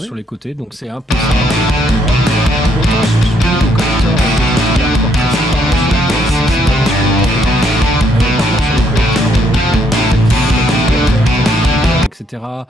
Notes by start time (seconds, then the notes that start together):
1.12 A1 A2, kick, china
1.31 B1 B2, kick
1.50 A1 A2, snare, china
1.70 D2 D3, kick
1.89 A1 A2, kick, china
2.08 B1 B2, kick
2.26 A1 A2, snare, china
2.46 D2 D3, kick
2.65 A1 A2, kick, china
2.83 A1 A2, kick
3.02 A1 A2, snare, china
3.06 A2
3.22 A1 A2, kick
3.40 F2 F3, kick, china
3.59 A1 A2, kick
3.64 A2
3.78 A1 A2, snare, china
3.98 A1 A2, kick
4.02 A2
4.18 A1 A2, kick, china, crash
4.38 B1 B2, kick
4.56 A1 A2, snare, china
4.76 D2 D3, kick
4.94 A1 A2, kick, china
5.14 B1 B2, kick
5.33 A1 A2, snare, china
5.53 D2 D3, kick
5.72 E2 E3, kick, china
5.91 F2 F3, kick
6.10 A1 A2, snare, china
6.29 D2 D3, kick
6.48 E2 E3, kick, china
6.67 C2 C3, kick
6.86 G1 G2, snare, china
7.24 A1 A2, kick, china, crash
7.43 B1 B2, kick
7.63 A1 A2, snare, china
7.82 D2 D3, kick
8.01 A1 A2, kick, china
8.20 B1 B2, kick
8.39 A1 A2, snare, china
8.58 D2 D3, kick
8.77 A1 A2, kick, china
8.96 A1 A2, kick
9.15 A1 A2, snare, china
9.34 A1 A2, kick
9.54 F2 F3, kick, china
9.74 A1 A2, kick
9.91 A1 A2, snare, china
10.12 A1 A2, kick
10.30 A1 A2, kick, crash, china
10.50 B1 B2, kick
10.69 A1 A2, snare, china
10.88 D2 D3, kick
11.07 A1 A2, kick, china
11.27 B1 B2, kick
11.45 A1 A2, snare, china
11.65 D2 D3, kick
11.84 E2 E3, kick, china
12.02 F2 F3, kick